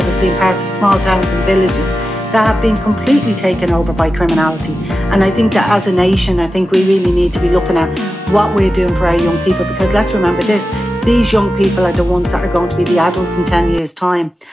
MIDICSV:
0, 0, Header, 1, 8, 480
1, 0, Start_track
1, 0, Tempo, 612245
1, 5, Time_signature, 4, 2, 24, 8
1, 10809, End_track
2, 0, Start_track
2, 0, Title_t, "Flugelhorn"
2, 0, Program_c, 0, 56
2, 0, Note_on_c, 0, 70, 101
2, 1445, Note_off_c, 0, 70, 0
2, 6251, Note_on_c, 0, 66, 80
2, 6357, Note_off_c, 0, 66, 0
2, 6490, Note_on_c, 0, 69, 84
2, 6729, Note_on_c, 0, 70, 87
2, 6741, Note_off_c, 0, 69, 0
2, 6968, Note_on_c, 0, 72, 89
2, 6979, Note_off_c, 0, 70, 0
2, 7203, Note_on_c, 0, 74, 94
2, 7215, Note_off_c, 0, 72, 0
2, 7439, Note_off_c, 0, 74, 0
2, 7444, Note_on_c, 0, 75, 98
2, 7668, Note_off_c, 0, 75, 0
2, 7685, Note_on_c, 0, 72, 96
2, 8020, Note_off_c, 0, 72, 0
2, 8042, Note_on_c, 0, 69, 89
2, 8403, Note_on_c, 0, 70, 88
2, 8414, Note_off_c, 0, 69, 0
2, 8641, Note_on_c, 0, 72, 94
2, 8653, Note_off_c, 0, 70, 0
2, 8877, Note_off_c, 0, 72, 0
2, 8882, Note_on_c, 0, 70, 83
2, 9332, Note_off_c, 0, 70, 0
2, 10082, Note_on_c, 0, 65, 84
2, 10326, Note_on_c, 0, 69, 97
2, 10337, Note_off_c, 0, 65, 0
2, 10809, Note_off_c, 0, 69, 0
2, 10809, End_track
3, 0, Start_track
3, 0, Title_t, "Grand piano"
3, 0, Program_c, 1, 0
3, 0, Control_c, 1, 64, 127
3, 0, Note_on_c, 1, 62, 106
3, 1, Note_on_c, 1, 65, 99
3, 4, Note_on_c, 1, 46, 96
3, 7, Note_on_c, 1, 67, 97
3, 13, Note_on_c, 1, 70, 97
3, 163, Note_off_c, 1, 62, 0
3, 166, Note_off_c, 1, 65, 0
3, 167, Note_off_c, 1, 46, 0
3, 169, Note_off_c, 1, 67, 0
3, 173, Note_off_c, 1, 70, 0
3, 713, Note_on_c, 1, 62, 101
3, 719, Note_on_c, 1, 65, 101
3, 722, Note_on_c, 1, 46, 94
3, 726, Note_on_c, 1, 67, 102
3, 732, Note_on_c, 1, 70, 97
3, 881, Note_off_c, 1, 62, 0
3, 885, Note_off_c, 1, 65, 0
3, 887, Note_off_c, 1, 46, 0
3, 889, Note_off_c, 1, 67, 0
3, 892, Note_off_c, 1, 70, 0
3, 952, Note_on_c, 1, 62, 102
3, 957, Note_on_c, 1, 65, 99
3, 960, Note_on_c, 1, 46, 100
3, 963, Note_on_c, 1, 67, 99
3, 970, Note_on_c, 1, 70, 97
3, 1121, Note_off_c, 1, 62, 0
3, 1124, Note_off_c, 1, 65, 0
3, 1126, Note_off_c, 1, 46, 0
3, 1127, Note_off_c, 1, 67, 0
3, 1131, Note_off_c, 1, 70, 0
3, 1312, Note_on_c, 1, 62, 97
3, 1319, Note_on_c, 1, 65, 96
3, 1321, Note_on_c, 1, 46, 97
3, 1325, Note_on_c, 1, 67, 98
3, 1331, Note_on_c, 1, 70, 101
3, 1481, Note_off_c, 1, 62, 0
3, 1485, Note_off_c, 1, 65, 0
3, 1486, Note_off_c, 1, 46, 0
3, 1488, Note_off_c, 1, 67, 0
3, 1492, Note_off_c, 1, 70, 0
3, 1914, Note_on_c, 1, 62, 75
3, 1921, Note_on_c, 1, 65, 68
3, 1923, Note_on_c, 1, 46, 74
3, 1926, Note_on_c, 1, 67, 64
3, 1934, Control_c, 1, 64, 0
3, 1934, Note_on_c, 1, 70, 86
3, 2093, Control_c, 1, 64, 127
3, 2613, Note_off_c, 1, 46, 0
3, 3808, Note_off_c, 1, 62, 0
3, 3812, Note_off_c, 1, 65, 0
3, 3814, Note_off_c, 1, 67, 0
3, 3818, Note_off_c, 1, 70, 0
3, 3838, Note_on_c, 1, 62, 75
3, 3844, Note_on_c, 1, 65, 67
3, 3846, Note_on_c, 1, 46, 75
3, 3849, Note_on_c, 1, 67, 69
3, 3856, Note_on_c, 1, 70, 78
3, 4534, Note_off_c, 1, 46, 0
3, 5730, Note_off_c, 1, 62, 0
3, 5733, Note_off_c, 1, 65, 0
3, 5736, Note_off_c, 1, 67, 0
3, 5739, Note_off_c, 1, 70, 0
3, 5757, Note_on_c, 1, 58, 70
3, 5763, Note_on_c, 1, 63, 66
3, 5767, Note_on_c, 1, 51, 74
3, 5770, Note_on_c, 1, 77, 64
3, 5776, Control_c, 1, 64, 0
3, 5776, Note_on_c, 1, 66, 83
3, 5906, Control_c, 1, 64, 127
3, 6455, Note_off_c, 1, 51, 0
3, 7650, Note_off_c, 1, 58, 0
3, 7653, Note_off_c, 1, 63, 0
3, 7656, Note_off_c, 1, 77, 0
3, 7659, Note_off_c, 1, 66, 0
3, 7676, Note_on_c, 1, 58, 57
3, 7682, Note_on_c, 1, 60, 56
3, 7685, Note_on_c, 1, 48, 58
3, 7688, Note_on_c, 1, 63, 56
3, 7694, Control_c, 1, 64, 0
3, 7694, Note_on_c, 1, 67, 70
3, 7839, Control_c, 1, 64, 127
3, 8374, Note_off_c, 1, 48, 0
3, 9569, Note_off_c, 1, 58, 0
3, 9572, Note_off_c, 1, 60, 0
3, 9575, Note_off_c, 1, 63, 0
3, 9578, Note_off_c, 1, 67, 0
3, 9593, Note_on_c, 1, 58, 70
3, 9599, Note_on_c, 1, 62, 66
3, 9603, Note_on_c, 1, 46, 69
3, 9607, Note_on_c, 1, 65, 69
3, 9612, Note_on_c, 1, 67, 81
3, 9616, Control_c, 1, 64, 0
3, 9771, Control_c, 1, 64, 127
3, 10293, Note_off_c, 1, 46, 0
3, 10809, Note_off_c, 1, 58, 0
3, 10809, Note_off_c, 1, 62, 0
3, 10809, Note_off_c, 1, 65, 0
3, 10809, Note_off_c, 1, 67, 0
3, 10809, End_track
4, 0, Start_track
4, 0, Title_t, "Analog polysynth"
4, 0, Program_c, 2, 90
4, 3, Note_on_c, 2, 55, 104
4, 4, Note_on_c, 2, 67, 102
4, 167, Note_off_c, 2, 55, 0
4, 168, Note_off_c, 2, 67, 0
4, 723, Note_on_c, 2, 62, 105
4, 723, Note_on_c, 2, 74, 106
4, 887, Note_off_c, 2, 62, 0
4, 887, Note_off_c, 2, 74, 0
4, 964, Note_on_c, 2, 62, 94
4, 964, Note_on_c, 2, 74, 101
4, 1128, Note_off_c, 2, 62, 0
4, 1128, Note_off_c, 2, 74, 0
4, 1323, Note_on_c, 2, 70, 104
4, 1324, Note_on_c, 2, 58, 109
4, 1487, Note_off_c, 2, 70, 0
4, 1488, Note_off_c, 2, 58, 0
4, 10809, End_track
5, 0, Start_track
5, 0, Title_t, "Analog synth pad"
5, 0, Program_c, 3, 89
5, 0, Note_on_c, 3, 50, 81
5, 0, Note_on_c, 3, 53, 69
5, 0, Note_on_c, 3, 55, 73
5, 0, Note_on_c, 3, 58, 73
5, 0, Note_on_c, 3, 65, 84
5, 1895, Note_off_c, 3, 50, 0
5, 1895, Note_off_c, 3, 53, 0
5, 1895, Note_off_c, 3, 55, 0
5, 1895, Note_off_c, 3, 58, 0
5, 1895, Note_off_c, 3, 65, 0
5, 1928, Note_on_c, 3, 50, 78
5, 1928, Note_on_c, 3, 53, 69
5, 1928, Note_on_c, 3, 58, 69
5, 1928, Note_on_c, 3, 65, 85
5, 1929, Note_on_c, 3, 55, 67
5, 5735, Note_off_c, 3, 53, 0
5, 5735, Note_off_c, 3, 58, 0
5, 5735, Note_off_c, 3, 65, 0
5, 5736, Note_off_c, 3, 50, 0
5, 5736, Note_off_c, 3, 55, 0
5, 10809, End_track
6, 0, Start_track
6, 0, Title_t, "Slap bass"
6, 0, Program_c, 4, 36
6, 4, Note_on_c, 4, 34, 98
6, 168, Note_off_c, 4, 34, 0
6, 723, Note_on_c, 4, 34, 97
6, 887, Note_off_c, 4, 34, 0
6, 964, Note_on_c, 4, 34, 104
6, 1128, Note_off_c, 4, 34, 0
6, 1325, Note_on_c, 4, 34, 95
6, 1488, Note_off_c, 4, 34, 0
6, 1924, Note_on_c, 4, 34, 96
6, 2194, Note_off_c, 4, 34, 0
6, 2282, Note_on_c, 4, 41, 79
6, 2373, Note_off_c, 4, 41, 0
6, 2524, Note_on_c, 4, 46, 97
6, 2614, Note_off_c, 4, 46, 0
6, 2764, Note_on_c, 4, 34, 79
6, 2855, Note_off_c, 4, 34, 0
6, 2884, Note_on_c, 4, 34, 89
6, 3064, Note_off_c, 4, 34, 0
6, 3603, Note_on_c, 4, 33, 90
6, 3784, Note_off_c, 4, 33, 0
6, 3844, Note_on_c, 4, 34, 93
6, 4114, Note_off_c, 4, 34, 0
6, 4203, Note_on_c, 4, 41, 85
6, 4294, Note_off_c, 4, 41, 0
6, 4445, Note_on_c, 4, 46, 89
6, 4535, Note_off_c, 4, 46, 0
6, 4684, Note_on_c, 4, 34, 78
6, 4775, Note_off_c, 4, 34, 0
6, 4805, Note_on_c, 4, 34, 80
6, 4985, Note_off_c, 4, 34, 0
6, 5525, Note_on_c, 4, 38, 83
6, 5705, Note_off_c, 4, 38, 0
6, 5764, Note_on_c, 4, 39, 93
6, 5854, Note_off_c, 4, 39, 0
6, 6122, Note_on_c, 4, 38, 75
6, 6213, Note_off_c, 4, 38, 0
6, 6480, Note_on_c, 4, 39, 74
6, 6662, Note_off_c, 4, 39, 0
6, 6724, Note_on_c, 4, 41, 80
6, 6905, Note_off_c, 4, 41, 0
6, 6965, Note_on_c, 4, 39, 81
6, 7145, Note_off_c, 4, 39, 0
6, 7199, Note_on_c, 4, 39, 82
6, 7382, Note_off_c, 4, 39, 0
6, 7444, Note_on_c, 4, 35, 78
6, 7624, Note_off_c, 4, 35, 0
6, 7683, Note_on_c, 4, 36, 93
6, 7774, Note_off_c, 4, 36, 0
6, 8043, Note_on_c, 4, 34, 77
6, 8134, Note_off_c, 4, 34, 0
6, 8403, Note_on_c, 4, 36, 79
6, 8584, Note_off_c, 4, 36, 0
6, 8645, Note_on_c, 4, 38, 82
6, 8825, Note_off_c, 4, 38, 0
6, 8881, Note_on_c, 4, 36, 77
6, 9063, Note_off_c, 4, 36, 0
6, 9120, Note_on_c, 4, 36, 83
6, 9302, Note_off_c, 4, 36, 0
6, 9363, Note_on_c, 4, 33, 86
6, 9544, Note_off_c, 4, 33, 0
6, 9603, Note_on_c, 4, 34, 89
6, 9694, Note_off_c, 4, 34, 0
6, 9963, Note_on_c, 4, 31, 82
6, 10054, Note_off_c, 4, 31, 0
6, 10322, Note_on_c, 4, 34, 86
6, 10504, Note_off_c, 4, 34, 0
6, 10563, Note_on_c, 4, 36, 91
6, 10744, Note_off_c, 4, 36, 0
6, 10809, End_track
7, 0, Start_track
7, 0, Title_t, "Muted slap bass strokes"
7, 4324, Note_on_c, 9, 29, 48
7, 4402, Note_off_c, 9, 29, 0
7, 10809, End_track
8, 0, Start_track
8, 0, Title_t, "Drums"
8, 4, Note_on_c, 9, 36, 114
8, 5, Note_on_c, 9, 38, 108
8, 5, Note_on_c, 9, 49, 85
8, 82, Note_off_c, 9, 36, 0
8, 83, Note_off_c, 9, 38, 0
8, 83, Note_off_c, 9, 49, 0
8, 724, Note_on_c, 9, 36, 108
8, 724, Note_on_c, 9, 38, 107
8, 802, Note_off_c, 9, 38, 0
8, 803, Note_off_c, 9, 36, 0
8, 964, Note_on_c, 9, 36, 115
8, 964, Note_on_c, 9, 38, 114
8, 1042, Note_off_c, 9, 38, 0
8, 1043, Note_off_c, 9, 36, 0
8, 1324, Note_on_c, 9, 36, 110
8, 1324, Note_on_c, 9, 38, 101
8, 1324, Note_on_c, 9, 49, 81
8, 1403, Note_off_c, 9, 36, 0
8, 1403, Note_off_c, 9, 38, 0
8, 1403, Note_off_c, 9, 49, 0
8, 1924, Note_on_c, 9, 42, 89
8, 1925, Note_on_c, 9, 36, 113
8, 1927, Note_on_c, 9, 82, 73
8, 2002, Note_off_c, 9, 42, 0
8, 2003, Note_off_c, 9, 36, 0
8, 2005, Note_off_c, 9, 82, 0
8, 2047, Note_on_c, 9, 82, 52
8, 2125, Note_off_c, 9, 82, 0
8, 2162, Note_on_c, 9, 42, 86
8, 2241, Note_off_c, 9, 42, 0
8, 2290, Note_on_c, 9, 82, 42
8, 2369, Note_off_c, 9, 82, 0
8, 2404, Note_on_c, 9, 38, 117
8, 2404, Note_on_c, 9, 42, 81
8, 2408, Note_on_c, 9, 82, 59
8, 2482, Note_off_c, 9, 42, 0
8, 2483, Note_off_c, 9, 38, 0
8, 2486, Note_off_c, 9, 82, 0
8, 2524, Note_on_c, 9, 82, 47
8, 2602, Note_off_c, 9, 82, 0
8, 2645, Note_on_c, 9, 42, 71
8, 2723, Note_off_c, 9, 42, 0
8, 2767, Note_on_c, 9, 82, 47
8, 2846, Note_off_c, 9, 82, 0
8, 2884, Note_on_c, 9, 42, 80
8, 2885, Note_on_c, 9, 36, 94
8, 2887, Note_on_c, 9, 82, 70
8, 2962, Note_off_c, 9, 42, 0
8, 2964, Note_off_c, 9, 36, 0
8, 2966, Note_off_c, 9, 82, 0
8, 3006, Note_on_c, 9, 82, 54
8, 3084, Note_off_c, 9, 82, 0
8, 3123, Note_on_c, 9, 42, 66
8, 3125, Note_on_c, 9, 36, 89
8, 3130, Note_on_c, 9, 82, 52
8, 3201, Note_off_c, 9, 42, 0
8, 3204, Note_off_c, 9, 36, 0
8, 3209, Note_off_c, 9, 82, 0
8, 3245, Note_on_c, 9, 82, 46
8, 3323, Note_off_c, 9, 82, 0
8, 3362, Note_on_c, 9, 38, 116
8, 3363, Note_on_c, 9, 42, 89
8, 3367, Note_on_c, 9, 82, 61
8, 3441, Note_off_c, 9, 38, 0
8, 3442, Note_off_c, 9, 42, 0
8, 3446, Note_off_c, 9, 82, 0
8, 3488, Note_on_c, 9, 82, 49
8, 3566, Note_off_c, 9, 82, 0
8, 3604, Note_on_c, 9, 42, 70
8, 3609, Note_on_c, 9, 82, 43
8, 3682, Note_off_c, 9, 42, 0
8, 3688, Note_off_c, 9, 82, 0
8, 3721, Note_on_c, 9, 82, 47
8, 3799, Note_off_c, 9, 82, 0
8, 3843, Note_on_c, 9, 42, 85
8, 3844, Note_on_c, 9, 36, 109
8, 3845, Note_on_c, 9, 82, 71
8, 3921, Note_off_c, 9, 42, 0
8, 3923, Note_off_c, 9, 36, 0
8, 3923, Note_off_c, 9, 82, 0
8, 3966, Note_on_c, 9, 82, 56
8, 4045, Note_off_c, 9, 82, 0
8, 4084, Note_on_c, 9, 42, 81
8, 4162, Note_off_c, 9, 42, 0
8, 4208, Note_on_c, 9, 82, 43
8, 4286, Note_off_c, 9, 82, 0
8, 4324, Note_on_c, 9, 82, 58
8, 4325, Note_on_c, 9, 38, 112
8, 4325, Note_on_c, 9, 42, 77
8, 4403, Note_off_c, 9, 42, 0
8, 4403, Note_off_c, 9, 82, 0
8, 4404, Note_off_c, 9, 38, 0
8, 4442, Note_on_c, 9, 82, 46
8, 4520, Note_off_c, 9, 82, 0
8, 4565, Note_on_c, 9, 42, 67
8, 4644, Note_off_c, 9, 42, 0
8, 4684, Note_on_c, 9, 82, 46
8, 4763, Note_off_c, 9, 82, 0
8, 4805, Note_on_c, 9, 36, 91
8, 4805, Note_on_c, 9, 42, 81
8, 4805, Note_on_c, 9, 82, 67
8, 4883, Note_off_c, 9, 42, 0
8, 4883, Note_off_c, 9, 82, 0
8, 4884, Note_off_c, 9, 36, 0
8, 4925, Note_on_c, 9, 82, 57
8, 5003, Note_off_c, 9, 82, 0
8, 5043, Note_on_c, 9, 42, 65
8, 5050, Note_on_c, 9, 82, 51
8, 5121, Note_off_c, 9, 42, 0
8, 5128, Note_off_c, 9, 82, 0
8, 5163, Note_on_c, 9, 82, 45
8, 5242, Note_off_c, 9, 82, 0
8, 5283, Note_on_c, 9, 38, 114
8, 5284, Note_on_c, 9, 42, 90
8, 5285, Note_on_c, 9, 82, 64
8, 5361, Note_off_c, 9, 38, 0
8, 5362, Note_off_c, 9, 42, 0
8, 5363, Note_off_c, 9, 82, 0
8, 5406, Note_on_c, 9, 82, 51
8, 5484, Note_off_c, 9, 82, 0
8, 5524, Note_on_c, 9, 42, 67
8, 5525, Note_on_c, 9, 36, 90
8, 5529, Note_on_c, 9, 82, 44
8, 5603, Note_off_c, 9, 36, 0
8, 5603, Note_off_c, 9, 42, 0
8, 5607, Note_off_c, 9, 82, 0
8, 5644, Note_on_c, 9, 82, 43
8, 5723, Note_off_c, 9, 82, 0
8, 5762, Note_on_c, 9, 42, 89
8, 5764, Note_on_c, 9, 36, 105
8, 5840, Note_off_c, 9, 42, 0
8, 5842, Note_off_c, 9, 36, 0
8, 6003, Note_on_c, 9, 42, 82
8, 6081, Note_off_c, 9, 42, 0
8, 6244, Note_on_c, 9, 42, 77
8, 6245, Note_on_c, 9, 38, 113
8, 6323, Note_off_c, 9, 42, 0
8, 6324, Note_off_c, 9, 38, 0
8, 6484, Note_on_c, 9, 42, 66
8, 6562, Note_off_c, 9, 42, 0
8, 6724, Note_on_c, 9, 36, 97
8, 6724, Note_on_c, 9, 42, 80
8, 6802, Note_off_c, 9, 42, 0
8, 6803, Note_off_c, 9, 36, 0
8, 6962, Note_on_c, 9, 42, 64
8, 6965, Note_on_c, 9, 36, 88
8, 7041, Note_off_c, 9, 42, 0
8, 7043, Note_off_c, 9, 36, 0
8, 7203, Note_on_c, 9, 38, 113
8, 7204, Note_on_c, 9, 42, 90
8, 7281, Note_off_c, 9, 38, 0
8, 7282, Note_off_c, 9, 42, 0
8, 7325, Note_on_c, 9, 42, 51
8, 7404, Note_off_c, 9, 42, 0
8, 7444, Note_on_c, 9, 46, 69
8, 7523, Note_off_c, 9, 46, 0
8, 7683, Note_on_c, 9, 42, 83
8, 7684, Note_on_c, 9, 36, 104
8, 7761, Note_off_c, 9, 42, 0
8, 7763, Note_off_c, 9, 36, 0
8, 7922, Note_on_c, 9, 42, 77
8, 8000, Note_off_c, 9, 42, 0
8, 8163, Note_on_c, 9, 42, 78
8, 8164, Note_on_c, 9, 38, 112
8, 8242, Note_off_c, 9, 38, 0
8, 8242, Note_off_c, 9, 42, 0
8, 8403, Note_on_c, 9, 42, 67
8, 8482, Note_off_c, 9, 42, 0
8, 8644, Note_on_c, 9, 42, 77
8, 8645, Note_on_c, 9, 36, 95
8, 8722, Note_off_c, 9, 42, 0
8, 8723, Note_off_c, 9, 36, 0
8, 8882, Note_on_c, 9, 42, 64
8, 8961, Note_off_c, 9, 42, 0
8, 9123, Note_on_c, 9, 38, 110
8, 9124, Note_on_c, 9, 42, 89
8, 9201, Note_off_c, 9, 38, 0
8, 9202, Note_off_c, 9, 42, 0
8, 9247, Note_on_c, 9, 42, 53
8, 9325, Note_off_c, 9, 42, 0
8, 9364, Note_on_c, 9, 36, 91
8, 9365, Note_on_c, 9, 46, 66
8, 9443, Note_off_c, 9, 36, 0
8, 9443, Note_off_c, 9, 46, 0
8, 9603, Note_on_c, 9, 42, 87
8, 9604, Note_on_c, 9, 36, 104
8, 9681, Note_off_c, 9, 42, 0
8, 9683, Note_off_c, 9, 36, 0
8, 9844, Note_on_c, 9, 42, 82
8, 9922, Note_off_c, 9, 42, 0
8, 10084, Note_on_c, 9, 38, 113
8, 10084, Note_on_c, 9, 42, 78
8, 10162, Note_off_c, 9, 42, 0
8, 10163, Note_off_c, 9, 38, 0
8, 10325, Note_on_c, 9, 42, 70
8, 10403, Note_off_c, 9, 42, 0
8, 10563, Note_on_c, 9, 42, 76
8, 10564, Note_on_c, 9, 36, 93
8, 10641, Note_off_c, 9, 42, 0
8, 10642, Note_off_c, 9, 36, 0
8, 10809, End_track
0, 0, End_of_file